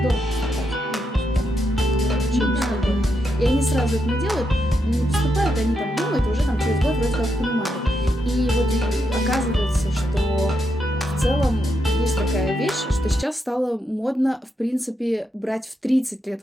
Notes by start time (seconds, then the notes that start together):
0.10 A1 C3 A3 B3 G4 A4, kick, crash
0.31 closed hi-hat
0.41 B1, cross-stick
0.52 closed hi-hat
0.57 A1
0.72 B4
0.94 clap, closed hi-hat
1.14 A1 C5, kick
1.36 A1, kick, closed hi-hat
1.57 closed hi-hat
1.78 B1 D3 F#4 A4, closed hi-hat
1.99 closed hi-hat
2.10 cross-stick
2.20 closed hi-hat
2.41 B4
2.62 clap, closed hi-hat
2.83 B1 D5, kick
3.04 B1, kick, closed hi-hat
3.25 cross-stick, closed hi-hat
3.46 D2 G3 C4 E4 A4, kick, closed hi-hat
3.67 closed hi-hat
3.78 cross-stick
3.88 closed hi-hat
4.09 B4
4.29 clap, closed hi-hat
4.50 D2 C5, kick
4.71 D2, kick, closed hi-hat
4.93 closed hi-hat
5.13 C2 B3 C4 A4, closed hi-hat
5.35 closed hi-hat
5.46 cross-stick
5.56 closed hi-hat
5.76 G4
5.97 B4, clap, closed hi-hat
6.19 C2, kick
6.39 C2, kick, closed hi-hat
6.59 E2 G4, cross-stick, closed hi-hat
6.81 A1 C3 A3 G4 A4, kick, closed hi-hat
7.02 closed hi-hat
7.13 B1, cross-stick
7.23 closed hi-hat
7.29 A1
7.44 B4
7.65 clap, closed hi-hat
7.86 A1 C5, kick
8.07 A1, kick, closed hi-hat
8.28 closed hi-hat
8.49 B1 D3 F#4 A4, closed hi-hat
8.70 closed hi-hat
8.82 cross-stick
8.91 closed hi-hat
9.12 B4, open hi-hat
9.33 clap, closed hi-hat
9.54 B1 D5, kick
9.75 B1, kick, closed hi-hat
9.96 cross-stick, closed hi-hat
10.17 D2 G3 C4 E4 A4, kick, closed hi-hat
10.38 closed hi-hat
10.49 cross-stick
10.59 closed hi-hat
10.80 B4
11.01 clap, closed hi-hat
11.21 D2 C5, kick
11.43 D2, kick, closed hi-hat
11.64 closed hi-hat
11.85 C2 B3 A4, closed hi-hat
12.06 closed hi-hat
12.17 cross-stick
12.27 closed hi-hat
12.47 G4
12.68 B4, clap, closed hi-hat
12.90 C2, kick
13.11 C2, kick, closed hi-hat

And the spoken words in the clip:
дорого поступать. Ну, то есть там на обучение ну, да, столько. Да. И они сразу это не делают, не поступают, они там думают, и уже там через год вроде как понимают. И вот и оказывается, что в целом есть такая вещь, что сейчас стало модно, в принципе, брать в 30 лет